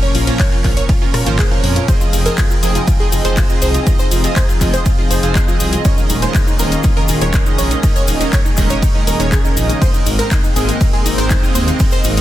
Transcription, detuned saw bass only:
0, 0, Header, 1, 2, 480
1, 0, Start_track
1, 0, Key_signature, -4, "minor"
1, 0, Tempo, 495868
1, 1823, Time_signature, 4, 2, 24, 8
1, 11816, End_track
2, 0, Start_track
2, 0, Title_t, "Detuned saw bass"
2, 0, Program_c, 0, 39
2, 142, Note_on_c, 0, 34, 95
2, 292, Note_off_c, 0, 34, 0
2, 623, Note_on_c, 0, 34, 97
2, 772, Note_off_c, 0, 34, 0
2, 1102, Note_on_c, 0, 46, 94
2, 1178, Note_off_c, 0, 46, 0
2, 1223, Note_on_c, 0, 32, 100
2, 1372, Note_off_c, 0, 32, 0
2, 1582, Note_on_c, 0, 41, 96
2, 1732, Note_off_c, 0, 41, 0
2, 2062, Note_on_c, 0, 29, 105
2, 2212, Note_off_c, 0, 29, 0
2, 2543, Note_on_c, 0, 29, 98
2, 2693, Note_off_c, 0, 29, 0
2, 3023, Note_on_c, 0, 29, 89
2, 3098, Note_off_c, 0, 29, 0
2, 3144, Note_on_c, 0, 29, 107
2, 3292, Note_off_c, 0, 29, 0
2, 3502, Note_on_c, 0, 36, 83
2, 3652, Note_off_c, 0, 36, 0
2, 3983, Note_on_c, 0, 29, 98
2, 4133, Note_off_c, 0, 29, 0
2, 4462, Note_on_c, 0, 29, 100
2, 4612, Note_off_c, 0, 29, 0
2, 4942, Note_on_c, 0, 29, 88
2, 5018, Note_off_c, 0, 29, 0
2, 5063, Note_on_c, 0, 29, 100
2, 5211, Note_off_c, 0, 29, 0
2, 5423, Note_on_c, 0, 36, 88
2, 5573, Note_off_c, 0, 36, 0
2, 5904, Note_on_c, 0, 27, 98
2, 6053, Note_off_c, 0, 27, 0
2, 6383, Note_on_c, 0, 27, 98
2, 6533, Note_off_c, 0, 27, 0
2, 6862, Note_on_c, 0, 27, 89
2, 6938, Note_off_c, 0, 27, 0
2, 6984, Note_on_c, 0, 27, 107
2, 7132, Note_off_c, 0, 27, 0
2, 7342, Note_on_c, 0, 34, 86
2, 7492, Note_off_c, 0, 34, 0
2, 7821, Note_on_c, 0, 27, 100
2, 7972, Note_off_c, 0, 27, 0
2, 8302, Note_on_c, 0, 27, 97
2, 8452, Note_off_c, 0, 27, 0
2, 8781, Note_on_c, 0, 27, 90
2, 8857, Note_off_c, 0, 27, 0
2, 8902, Note_on_c, 0, 27, 102
2, 9051, Note_off_c, 0, 27, 0
2, 9262, Note_on_c, 0, 34, 84
2, 9412, Note_off_c, 0, 34, 0
2, 9741, Note_on_c, 0, 32, 101
2, 9892, Note_off_c, 0, 32, 0
2, 10221, Note_on_c, 0, 32, 96
2, 10372, Note_off_c, 0, 32, 0
2, 10702, Note_on_c, 0, 32, 92
2, 10777, Note_off_c, 0, 32, 0
2, 10823, Note_on_c, 0, 32, 105
2, 10971, Note_off_c, 0, 32, 0
2, 11183, Note_on_c, 0, 39, 82
2, 11332, Note_off_c, 0, 39, 0
2, 11663, Note_on_c, 0, 32, 105
2, 11812, Note_off_c, 0, 32, 0
2, 11816, End_track
0, 0, End_of_file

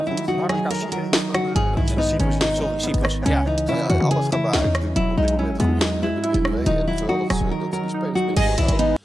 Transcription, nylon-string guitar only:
0, 0, Header, 1, 2, 480
1, 0, Start_track
1, 0, Tempo, 425532
1, 1756, Time_signature, 4, 2, 24, 8
1, 10113, End_track
2, 0, Start_track
2, 0, Title_t, "Nylon-string guitar"
2, 0, Program_c, 0, 24
2, 76, Note_on_c, 0, 64, 83
2, 288, Note_off_c, 0, 64, 0
2, 315, Note_on_c, 0, 66, 88
2, 527, Note_off_c, 0, 66, 0
2, 555, Note_on_c, 0, 68, 82
2, 767, Note_off_c, 0, 68, 0
2, 796, Note_on_c, 0, 70, 83
2, 1007, Note_off_c, 0, 70, 0
2, 1036, Note_on_c, 0, 70, 78
2, 1487, Note_off_c, 0, 70, 0
2, 1515, Note_on_c, 0, 66, 84
2, 1727, Note_off_c, 0, 66, 0
2, 1754, Note_on_c, 0, 68, 97
2, 1967, Note_off_c, 0, 68, 0
2, 1996, Note_on_c, 0, 64, 85
2, 2207, Note_off_c, 0, 64, 0
2, 2235, Note_on_c, 0, 63, 80
2, 2447, Note_off_c, 0, 63, 0
2, 2479, Note_on_c, 0, 61, 73
2, 2689, Note_off_c, 0, 61, 0
2, 2715, Note_on_c, 0, 63, 91
2, 2927, Note_off_c, 0, 63, 0
2, 2953, Note_on_c, 0, 63, 77
2, 3631, Note_off_c, 0, 63, 0
2, 3675, Note_on_c, 0, 61, 87
2, 3887, Note_off_c, 0, 61, 0
2, 3915, Note_on_c, 0, 63, 73
2, 4127, Note_off_c, 0, 63, 0
2, 4158, Note_on_c, 0, 64, 77
2, 4369, Note_off_c, 0, 64, 0
2, 4395, Note_on_c, 0, 66, 80
2, 4607, Note_off_c, 0, 66, 0
2, 4636, Note_on_c, 0, 68, 76
2, 4847, Note_off_c, 0, 68, 0
2, 4877, Note_on_c, 0, 64, 83
2, 5088, Note_off_c, 0, 64, 0
2, 5118, Note_on_c, 0, 63, 86
2, 5329, Note_off_c, 0, 63, 0
2, 5597, Note_on_c, 0, 64, 89
2, 5808, Note_off_c, 0, 64, 0
2, 5837, Note_on_c, 0, 63, 82
2, 6048, Note_off_c, 0, 63, 0
2, 6077, Note_on_c, 0, 61, 83
2, 6288, Note_off_c, 0, 61, 0
2, 6316, Note_on_c, 0, 59, 79
2, 6527, Note_off_c, 0, 59, 0
2, 6556, Note_on_c, 0, 63, 84
2, 6768, Note_off_c, 0, 63, 0
2, 6800, Note_on_c, 0, 64, 90
2, 7475, Note_off_c, 0, 64, 0
2, 7517, Note_on_c, 0, 63, 87
2, 7728, Note_off_c, 0, 63, 0
2, 7755, Note_on_c, 0, 64, 83
2, 7967, Note_off_c, 0, 64, 0
2, 7997, Note_on_c, 0, 66, 87
2, 8208, Note_off_c, 0, 66, 0
2, 8236, Note_on_c, 0, 68, 81
2, 8447, Note_off_c, 0, 68, 0
2, 8476, Note_on_c, 0, 70, 82
2, 8688, Note_off_c, 0, 70, 0
2, 8717, Note_on_c, 0, 70, 78
2, 9168, Note_off_c, 0, 70, 0
2, 9197, Note_on_c, 0, 66, 86
2, 9408, Note_off_c, 0, 66, 0
2, 9437, Note_on_c, 0, 68, 98
2, 9648, Note_off_c, 0, 68, 0
2, 9676, Note_on_c, 0, 64, 85
2, 9887, Note_off_c, 0, 64, 0
2, 9916, Note_on_c, 0, 63, 82
2, 10113, Note_off_c, 0, 63, 0
2, 10113, End_track
0, 0, End_of_file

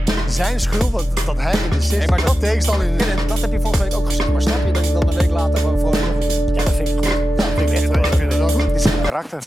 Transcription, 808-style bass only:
0, 0, Header, 1, 2, 480
1, 0, Start_track
1, 0, Tempo, 365854
1, 1061, Time_signature, 4, 2, 24, 8
1, 11938, End_track
2, 0, Start_track
2, 0, Title_t, "808-style bass"
2, 0, Program_c, 0, 38
2, 0, Note_on_c, 0, 28, 93
2, 804, Note_off_c, 0, 28, 0
2, 821, Note_on_c, 0, 28, 94
2, 2244, Note_off_c, 0, 28, 0
2, 2257, Note_on_c, 0, 38, 91
2, 2962, Note_off_c, 0, 38, 0
2, 2978, Note_on_c, 0, 38, 96
2, 3683, Note_off_c, 0, 38, 0
2, 3699, Note_on_c, 0, 28, 97
2, 4643, Note_off_c, 0, 28, 0
2, 4662, Note_on_c, 0, 28, 92
2, 5605, Note_off_c, 0, 28, 0
2, 5624, Note_on_c, 0, 36, 98
2, 6086, Note_off_c, 0, 36, 0
2, 6102, Note_on_c, 0, 38, 90
2, 6804, Note_off_c, 0, 38, 0
2, 6824, Note_on_c, 0, 38, 95
2, 7525, Note_off_c, 0, 38, 0
2, 7541, Note_on_c, 0, 28, 95
2, 8484, Note_off_c, 0, 28, 0
2, 8501, Note_on_c, 0, 28, 96
2, 9924, Note_off_c, 0, 28, 0
2, 9942, Note_on_c, 0, 38, 92
2, 10645, Note_off_c, 0, 38, 0
2, 10662, Note_on_c, 0, 38, 95
2, 11365, Note_off_c, 0, 38, 0
2, 11379, Note_on_c, 0, 28, 97
2, 11938, Note_off_c, 0, 28, 0
2, 11938, End_track
0, 0, End_of_file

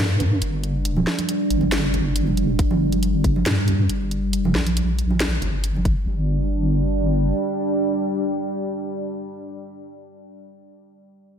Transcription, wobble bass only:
0, 0, Header, 1, 2, 480
1, 0, Start_track
1, 0, Key_signature, -2, "minor"
1, 0, Tempo, 434783
1, 941, Time_signature, 4, 2, 24, 8
1, 12566, End_track
2, 0, Start_track
2, 0, Title_t, "Wobble bass"
2, 0, Program_c, 0, 39
2, 0, Note_on_c, 0, 43, 99
2, 442, Note_off_c, 0, 43, 0
2, 459, Note_on_c, 0, 31, 94
2, 1162, Note_off_c, 0, 31, 0
2, 1660, Note_on_c, 0, 31, 101
2, 2488, Note_off_c, 0, 31, 0
2, 2488, Note_on_c, 0, 30, 101
2, 2731, Note_off_c, 0, 30, 0
2, 2731, Note_on_c, 0, 29, 101
2, 2842, Note_off_c, 0, 29, 0
2, 2859, Note_on_c, 0, 31, 92
2, 3801, Note_off_c, 0, 31, 0
2, 3820, Note_on_c, 0, 43, 97
2, 4282, Note_off_c, 0, 43, 0
2, 4301, Note_on_c, 0, 31, 91
2, 4798, Note_off_c, 0, 31, 0
2, 4798, Note_on_c, 0, 30, 91
2, 5003, Note_off_c, 0, 30, 0
2, 5021, Note_on_c, 0, 34, 97
2, 5963, Note_off_c, 0, 34, 0
2, 5982, Note_on_c, 0, 31, 90
2, 6443, Note_off_c, 0, 31, 0
2, 6460, Note_on_c, 0, 31, 89
2, 6682, Note_off_c, 0, 31, 0
2, 6700, Note_on_c, 0, 31, 97
2, 8096, Note_off_c, 0, 31, 0
2, 12566, End_track
0, 0, End_of_file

